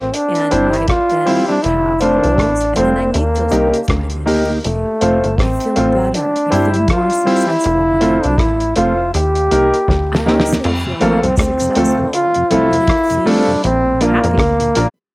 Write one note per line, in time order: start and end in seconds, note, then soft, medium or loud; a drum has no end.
0.00 0.12 A1 medium
0.00 0.16 C4 medium
0.14 0.75 D4 medium
0.14 closed hi-hat medium
0.35 closed hi-hat soft
0.51 0.87 G1 medium
0.51 0.68 G3 medium
0.51 0.73 C4 medium
0.51 0.68 C4 medium
0.51 0.73 E4 medium
0.51 0.68 E4 medium
0.51 0.74 G4 medium
0.51 0.74 C5 medium
0.51 closed hi-hat medium
0.73 0.88 E4 medium
0.73 closed hi-hat soft
0.88 1.44 F4 loud
0.88 kick loud
0.88 cross-stick loud
0.88 closed hi-hat medium
1.10 closed hi-hat soft
1.26 1.43 G3 medium
1.26 1.48 C4 medium
1.26 1.43 C4 medium
1.26 1.48 E4 medium
1.26 1.43 E4 medium
1.26 1.49 G4 medium
1.26 1.49 C5 loud
1.26 open hi-hat medium
1.48 1.58 G3 medium
1.48 1.58 C4 medium
1.48 1.64 D4 medium
1.48 1.57 E4 medium
1.63 2.20 F1 loud
1.63 2.01 E4 loud
1.63 closed hi-hat medium
2.00 2.18 A3 medium
2.00 2.23 C4 medium
2.00 2.18 C4 medium
2.00 2.72 D4 medium
2.00 2.23 F4 medium
2.00 2.18 F4 medium
2.00 2.24 A4 medium
2.00 2.24 C5 medium
2.00 closed hi-hat medium
2.24 2.38 C2 medium
2.24 closed hi-hat soft
2.38 2.74 A1 medium
2.38 kick loud
2.38 cross-stick medium
2.38 closed hi-hat medium
2.60 closed hi-hat soft
2.76 3.12 F1 medium
2.76 2.92 A3 medium
2.76 2.98 C4 medium
2.76 3.11 C4 medium
2.76 2.93 C4 medium
2.76 2.98 F4 medium
2.76 2.93 F4 medium
2.76 2.97 A4 medium
2.76 2.97 C5 medium
2.76 closed hi-hat medium
2.98 3.04 A4 soft
2.98 3.04 C5 soft
3.14 3.49 D#2 loud
3.14 3.85 A#3 medium
3.14 closed hi-hat medium
3.36 closed hi-hat soft
3.50 3.72 C2 medium
3.50 3.73 A#3 medium
3.50 3.67 A#3 medium
3.50 3.73 D#4 medium
3.50 3.67 D#4 medium
3.50 3.73 G4 medium
3.50 3.68 G4 medium
3.50 3.74 A#4 medium
3.50 closed hi-hat medium
3.74 closed hi-hat soft
3.88 4.60 D2 medium
3.88 kick medium
3.88 cross-stick loud
3.88 closed hi-hat medium
4.10 closed hi-hat soft
4.26 4.48 A#3 medium
4.26 4.42 A#3 medium
4.26 4.48 D#4 medium
4.26 4.42 D#4 medium
4.26 4.49 G4 medium
4.26 4.43 G4 medium
4.26 4.49 A#4 medium
4.26 open hi-hat medium
4.49 4.58 A#3 soft
4.49 4.58 D#4 medium
4.49 4.57 G4 medium
4.64 4.85 F1 medium
4.64 5.41 A3 medium
4.64 closed hi-hat medium
5.01 5.22 F1 medium
5.01 5.17 A3 medium
5.01 5.23 C4 medium
5.01 5.18 C4 medium
5.01 5.24 F4 medium
5.01 5.18 F4 medium
5.01 5.24 A4 medium
5.01 5.24 C5 medium
5.01 closed hi-hat medium
5.24 5.38 G1 medium
5.24 closed hi-hat soft
5.38 5.59 A1 medium
5.38 6.14 C4 medium
5.38 kick loud
5.38 cross-stick loud
5.38 closed hi-hat medium
5.60 closed hi-hat soft
5.75 6.12 A1 medium
5.75 5.92 A3 medium
5.75 5.98 C4 medium
5.75 5.93 C4 medium
5.75 5.98 F4 medium
5.75 5.93 F4 medium
5.75 5.97 A4 medium
5.75 5.96 C5 medium
5.75 closed hi-hat medium
5.98 6.04 A4 soft
5.98 6.04 C5 soft
6.14 6.75 D4 medium
6.14 closed hi-hat medium
6.36 closed hi-hat soft
6.50 6.87 G1 medium
6.50 6.67 G3 medium
6.50 6.73 C4 medium
6.50 6.68 C4 medium
6.50 6.73 E4 medium
6.50 6.68 E4 medium
6.50 6.73 G4 medium
6.50 6.74 C5 loud
6.50 closed hi-hat medium
6.74 6.89 E4 medium
6.74 closed hi-hat medium
6.88 7.50 F4 medium
6.88 kick medium
6.88 cross-stick loud
6.88 closed hi-hat medium
7.10 closed hi-hat soft
7.26 7.42 G3 medium
7.26 7.48 C4 medium
7.26 7.43 C4 medium
7.26 7.48 E4 medium
7.26 7.43 E4 medium
7.26 7.49 G4 medium
7.26 7.49 C5 medium
7.26 open hi-hat medium
7.48 8.25 E4 loud
7.48 muted clean electric guitar stroke soft
7.64 8.20 F1 loud
7.64 closed hi-hat medium
8.00 8.17 A3 medium
8.00 8.23 C4 medium
8.00 8.17 C4 medium
8.00 8.23 F4 medium
8.00 8.17 F4 medium
8.00 8.23 A4 medium
8.00 8.24 C5 medium
8.00 closed hi-hat medium
8.23 8.38 C2 medium
8.23 8.41 D4 medium
8.23 closed hi-hat soft
8.38 8.73 A1 medium
8.38 8.77 E4 medium
8.38 kick loud
8.38 cross-stick loud
8.38 closed hi-hat medium
8.60 closed hi-hat soft
8.76 9.12 F1 medium
8.76 8.92 A3 medium
8.76 8.98 C4 medium
8.76 8.92 C4 medium
8.76 8.98 F4 medium
8.76 8.93 F4 medium
8.76 9.12 F4 medium
8.76 8.97 A4 medium
8.76 8.97 C5 medium
8.76 closed hi-hat medium
8.98 9.04 A4 soft
8.98 9.04 C5 soft
9.14 9.49 D#2 loud
9.14 10.22 G4 medium
9.14 closed hi-hat medium
9.35 closed hi-hat soft
9.51 9.72 C2 medium
9.51 9.73 A#3 medium
9.51 9.67 A#3 medium
9.51 9.73 D#4 medium
9.51 9.67 D#4 medium
9.51 9.74 G4 medium
9.51 9.68 G4 medium
9.51 9.74 A#4 loud
9.51 closed hi-hat medium
9.74 muted clean electric guitar stroke soft
9.74 closed hi-hat soft
9.88 10.60 D2 medium
9.88 kick loud
9.88 snare soft
10.15 snare medium
10.26 10.48 A#3 medium
10.26 10.42 A#3 medium
10.26 10.48 D#4 medium
10.26 10.42 D#4 medium
10.26 10.48 G4 medium
10.26 10.43 G4 medium
10.26 10.49 A#4 medium
10.26 snare medium
10.40 snare medium
10.48 10.57 A#3 soft
10.48 10.57 D#4 medium
10.48 10.57 G4 medium
10.53 snare medium
10.64 10.85 F2 loud
10.64 crash medium
10.86 10.94 F2 medium
10.86 10.94 C3 medium
11.00 11.22 A#1 medium
11.00 11.12 F3 medium
11.00 11.13 A3 medium
11.00 11.23 A3 medium
11.00 11.17 A3 medium
11.00 11.25 A#3 medium
11.00 11.13 C4 medium
11.00 11.23 C4 medium
11.00 11.17 C4 loud
11.00 11.23 F4 medium
11.00 11.17 F4 medium
11.00 11.24 A4 loud
11.00 closed hi-hat medium
11.22 11.38 C2 medium
11.22 11.31 F2 medium
11.22 11.31 C3 medium
11.22 11.38 C4 medium
11.22 closed hi-hat soft
11.38 11.59 D2 medium
11.38 12.10 C4 medium
11.38 kick loud
11.38 cross-stick loud
11.38 closed hi-hat medium
11.60 11.69 F2 medium
11.60 11.69 C3 medium
11.60 muted clean electric guitar stroke soft
11.60 closed hi-hat medium
11.75 12.11 D2 medium
11.75 11.88 F3 medium
11.75 11.98 A3 medium
11.75 11.92 A3 medium
11.75 11.88 A3 medium
11.75 11.98 C4 medium
11.75 11.92 C4 medium
11.75 11.88 C4 medium
11.75 11.97 F4 medium
11.75 11.92 F4 medium
11.75 11.97 A4 loud
11.75 closed hi-hat medium
11.98 12.06 F2 medium
11.98 12.06 C3 medium
11.98 12.04 F4 soft
11.98 12.04 A4 soft
12.13 12.53 F4 loud
12.13 closed hi-hat medium
12.34 12.44 F2 medium
12.34 12.44 C3 medium
12.34 closed hi-hat medium
12.50 12.86 C2 medium
12.50 12.62 F3 medium
12.50 12.73 A3 medium
12.50 12.63 A3 medium
12.50 12.67 A3 medium
12.50 12.63 C4 medium
12.50 12.73 C4 medium
12.50 12.67 C4 medium
12.50 13.29 E4 loud
12.50 12.73 F4 medium
12.50 12.67 F4 medium
12.50 12.74 A4 loud
12.50 closed hi-hat medium
12.72 12.81 F2 medium
12.72 12.81 C3 medium
12.72 closed hi-hat medium
12.87 kick loud
12.87 cross-stick loud
12.87 closed hi-hat medium
13.10 13.19 F2 medium
13.10 13.19 C3 medium
13.10 closed hi-hat soft
13.25 13.37 F3 medium
13.25 13.41 A3 medium
13.25 13.48 A3 loud
13.25 13.38 A3 medium
13.25 13.38 C4 medium
13.25 13.42 C4 loud
13.25 13.48 C4 medium
13.25 13.64 D4 medium
13.25 13.48 F4 medium
13.25 13.42 F4 loud
13.25 13.48 A4 loud
13.25 open hi-hat medium
13.47 13.56 F2 medium
13.47 13.56 C3 medium
13.64 14.19 A#1 loud
13.64 14.04 C4 loud
13.64 closed hi-hat medium
13.85 13.93 A#2 medium
14.00 14.13 F3 medium
14.00 14.13 A#3 medium
14.00 14.23 A#3 medium
14.00 14.16 A#3 medium
14.00 14.90 A#3 medium
14.00 14.23 D4 medium
14.00 14.17 D4 medium
14.00 14.13 D4 medium
14.00 14.23 F4 medium
14.00 14.17 F4 loud
14.00 14.23 A#4 medium
14.00 closed hi-hat medium
14.22 14.38 F2 medium
14.22 14.31 A#2 medium
14.22 closed hi-hat medium
14.38 14.73 D2 medium
14.38 kick loud
14.38 cross-stick loud
14.38 closed hi-hat medium
14.60 14.68 A#2 medium
14.60 muted clean electric guitar stroke soft
14.60 closed hi-hat medium
14.75 14.90 A#1 medium
14.75 14.87 F3 medium
14.75 14.87 A#3 medium
14.75 14.90 A#3 medium
14.75 14.90 D4 medium
14.75 14.88 D4 medium
14.75 14.90 D4 medium
14.75 14.90 F4 medium
14.75 14.90 A#4 loud
14.75 closed hi-hat medium